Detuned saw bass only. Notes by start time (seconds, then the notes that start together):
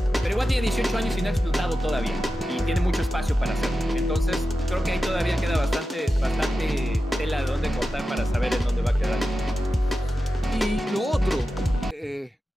Already playing: F#1
0.14 A1
0.49 E1
1.02 E1
2.59 F#1
3.28 E1
3.81 E1
4.81 D1
5.03 C1
5.20 B1
5.38 G1
6.08 F#1
6.60 F#1
8.17 G1
8.65 F#1
8.87 F#1
9.39 F#1
10.39 E1
10.61 D1
11.13 F#1
11.66 E1